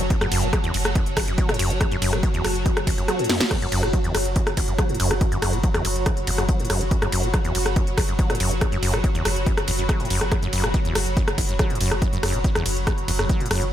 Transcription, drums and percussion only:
0.10 kick, closed hi-hat
0.21 cross-stick, closed hi-hat
0.32 open hi-hat, ride
0.43 closed hi-hat
0.53 kick, cross-stick, closed hi-hat
0.64 closed hi-hat
0.74 open hi-hat, ride
0.85 cross-stick, closed hi-hat
0.95 kick, closed hi-hat
1.06 closed hi-hat
1.17 kick, cross-stick, open hi-hat, ride
1.28 closed hi-hat
1.38 kick, closed hi-hat
1.49 cross-stick, closed hi-hat
1.54 closed hi-hat
1.59 open hi-hat, ride
1.70 closed hi-hat
1.81 kick, cross-stick, closed hi-hat
1.92 closed hi-hat
2.02 open hi-hat, ride
2.13 cross-stick, closed hi-hat
2.23 kick, closed hi-hat
2.34 closed hi-hat
2.44 cross-stick, open hi-hat, ride
2.55 closed hi-hat
2.66 kick, closed hi-hat
2.77 cross-stick, closed hi-hat
2.87 kick, open hi-hat, ride
2.98 closed hi-hat
3.08 cross-stick, closed hi-hat
3.19 closed hi-hat
3.24 closed hi-hat
3.29 snare, open hi-hat, ride
3.40 snare, closed hi-hat
3.51 kick, cross-stick, closed hi-hat, crash
3.62 closed hi-hat
3.72 open hi-hat, ride
3.83 cross-stick, closed hi-hat
3.93 kick, closed hi-hat
4.04 closed hi-hat
4.15 cross-stick, open hi-hat, ride
4.25 closed hi-hat
4.36 kick, closed hi-hat
4.47 cross-stick, closed hi-hat
4.57 kick, open hi-hat, ride
4.68 closed hi-hat
4.78 kick, cross-stick, closed hi-hat
4.89 closed hi-hat
4.95 closed hi-hat
5.00 open hi-hat, ride
5.11 cross-stick, closed hi-hat
5.21 kick, closed hi-hat
5.32 closed hi-hat
5.42 cross-stick, open hi-hat, ride
5.53 closed hi-hat
5.63 kick, closed hi-hat
5.74 cross-stick, closed hi-hat
5.85 open hi-hat, ride
5.96 closed hi-hat
6.06 kick, cross-stick, closed hi-hat
6.17 closed hi-hat
6.27 open hi-hat, ride
6.38 cross-stick, closed hi-hat
6.49 kick, closed hi-hat
6.60 closed hi-hat
6.65 closed hi-hat
6.70 cross-stick, open hi-hat, ride
6.81 closed hi-hat
6.91 kick, closed hi-hat
7.02 cross-stick, closed hi-hat
7.12 open hi-hat, ride
7.23 closed hi-hat
7.34 kick, cross-stick, closed hi-hat
7.45 closed hi-hat
7.55 open hi-hat, ride
7.66 cross-stick, closed hi-hat
7.76 kick, closed hi-hat
7.87 closed hi-hat
7.98 kick, cross-stick, open hi-hat, ride
8.08 closed hi-hat
8.19 kick, closed hi-hat
8.30 cross-stick, closed hi-hat
8.35 closed hi-hat
8.40 open hi-hat, ride
8.51 closed hi-hat
8.61 kick, cross-stick, closed hi-hat
8.72 closed hi-hat
8.83 open hi-hat, ride
8.94 cross-stick, closed hi-hat
9.04 kick, closed hi-hat
9.15 closed hi-hat
9.25 cross-stick, open hi-hat, ride
9.36 closed hi-hat
9.46 kick, closed hi-hat
9.57 cross-stick, closed hi-hat
9.68 open hi-hat, ride
9.79 closed hi-hat
9.89 kick, cross-stick, closed hi-hat
10.00 closed hi-hat
10.05 closed hi-hat
10.10 open hi-hat, ride
10.21 cross-stick, closed hi-hat
10.32 kick, cross-stick, closed hi-hat
10.43 closed hi-hat
10.53 open hi-hat, ride
10.64 cross-stick
10.74 kick, closed hi-hat
10.85 closed hi-hat
10.95 cross-stick, open hi-hat, ride
11.06 closed hi-hat
11.17 kick, closed hi-hat
11.28 cross-stick, closed hi-hat
11.38 kick, open hi-hat, ride
11.49 closed hi-hat
11.59 kick, cross-stick, closed hi-hat
11.70 closed hi-hat
11.75 closed hi-hat
11.81 open hi-hat, ride
11.91 cross-stick, closed hi-hat
12.02 kick, closed hi-hat
12.13 closed hi-hat
12.23 cross-stick, open hi-hat, ride
12.34 closed hi-hat
12.44 kick, closed hi-hat
12.55 cross-stick, closed hi-hat
12.66 open hi-hat, ride
12.77 closed hi-hat
12.87 kick, cross-stick, closed hi-hat
12.98 closed hi-hat
13.08 open hi-hat, ride
13.19 cross-stick, closed hi-hat
13.29 kick, closed hi-hat
13.40 closed hi-hat
13.46 closed hi-hat
13.51 cross-stick, open hi-hat, ride
13.62 closed hi-hat

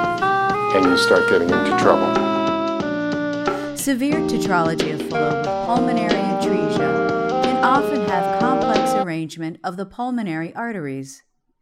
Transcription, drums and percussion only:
0.02 kick, ride, shaker
0.16 ride, shaker
0.35 shaker
0.49 kick, ride, high conga, shaker
0.68 ride, high conga, shaker
0.81 cross-stick, hi-hat pedal, ride, low conga, shaker
1.00 shaker
1.15 ride, low conga, shaker
1.34 shaker
1.48 kick, ride, shaker
1.67 shaker
1.81 kick, ride, shaker
2.01 cross-stick, shaker
2.13 cross-stick, hi-hat pedal, ride, shaker
2.33 cross-stick, shaker
2.46 kick, ride, high conga, low conga, shaker
2.66 ride, shaker
2.80 kick, ride, shaker
3.00 shaker
3.12 kick, ride, high conga, shaker
3.33 ride, high conga, shaker
3.45 cross-stick, hi-hat pedal, ride, low conga, shaker
3.66 shaker
3.79 ride, low conga, shaker
3.99 shaker
4.12 kick, ride, shaker
4.32 shaker
4.45 kick, ride, shaker
4.65 kick, ride, shaker
4.77 snare, hi-hat pedal, ride, shaker
4.97 snare, shaker
5.10 ride, low conga, shaker
5.30 kick, ride, shaker
5.44 ride, shaker
5.63 high conga, shaker
5.76 kick, ride, shaker
5.97 ride, high conga, shaker
6.09 snare, hi-hat pedal, ride, shaker
6.29 shaker
6.42 ride, high conga, low conga, shaker
6.62 shaker
6.76 kick, ride, shaker
6.96 shaker
7.09 kick, ride, shaker
7.29 ride, shaker
7.41 snare, hi-hat pedal, ride, shaker
7.62 snare, shaker
7.74 kick, ride, low conga, shaker
7.95 ride, shaker
8.08 kick, ride, shaker
8.27 high conga, shaker
8.41 kick, ride, shaker
8.61 ride, high conga, shaker
8.73 snare, hi-hat pedal, ride, shaker
8.93 shaker

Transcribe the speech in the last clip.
and you start getting into trouble. Severe tetralogy of Fallot with pulmonary atresia can often have complex arrangement of the pulmonary arteries.